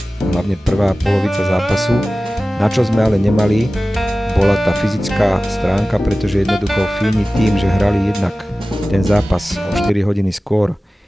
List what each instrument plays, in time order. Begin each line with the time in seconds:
Already playing: upright bass A#1
0.20 grand piano D3 G3 C4 F4 A4, ride
0.33 upright bass D2, ride
0.66 grand piano C3 F3 A#3 D#4 G4, hi-hat pedal, ride
0.88 ride
1.00 upright bass G2, ride
1.06 tenor saxophone C4
1.26 tenor saxophone D4
1.34 hi-hat pedal, ride
1.59 tenor saxophone D4
1.68 upright bass A#2, snare, ride
1.90 grand piano D3 G3 C4 F4 A4, kick
2.03 tenor saxophone A#3, hi-hat pedal, ride
2.24 snare
2.37 upright bass G2, tenor saxophone C4, ride
2.71 hi-hat pedal, ride
2.92 grand piano C3 F3 A#3 D#4 G4, muted upright bass stroke, ride
3.05 upright bass D2, ride
3.27 grand piano D3 G3 C4 F4 A#4, kick
3.39 hi-hat pedal, ride
3.60 ride
3.73 upright bass G1, tenor saxophone A3, ride
3.94 tenor saxophone A#3, kick, ride
4.07 hi-hat pedal
4.29 ride
4.41 upright bass A#1, tenor saxophone D4, ride
4.75 upright bass F#1, hi-hat pedal, ride
4.98 grand piano D3 G3 C4 F4 A4
5.09 upright bass G1, tenor saxophone C4, ride
5.33 tenor saxophone A#3
5.43 hi-hat pedal, ride
5.77 upright bass A#1, ride
5.99 grand piano C3 F3 A#3 D#4 G4
6.11 hi-hat pedal, ride
6.32 ride
6.45 upright bass G1, tenor saxophone F4, ride
6.66 tenor saxophone D4, kick, ride
6.79 hi-hat pedal
7.00 tenor saxophone A3, ride
7.12 upright bass A#1, tenor saxophone A#3, ride
7.24 snare
7.34 grand piano D3 G3 C4 F4 A4, snare
7.46 hi-hat pedal, ride
7.80 upright bass D2, ride
8.14 hi-hat pedal, ride
8.49 upright bass A#1
8.60 snare
8.71 grand piano D#3 D4 G4 A4 A#4, snare
8.82 hi-hat pedal, mid tom
8.94 mid tom
9.05 snare
9.16 upright bass D2, kick, crash
9.38 muted upright bass stroke
9.50 upright bass F2, hi-hat pedal, ride
9.56 tenor saxophone D4
9.72 grand piano D3 G3 C4 F4 A4, tenor saxophone F4, kick, ride
9.84 upright bass G2, ride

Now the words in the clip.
hlavne prvá polovica zápasu. Na čo sme ale nemali, bola tá fyzická stránka, pretože jednoducho Fíni tým, že hrali jednak ten zápas o 4 hodiny skôr,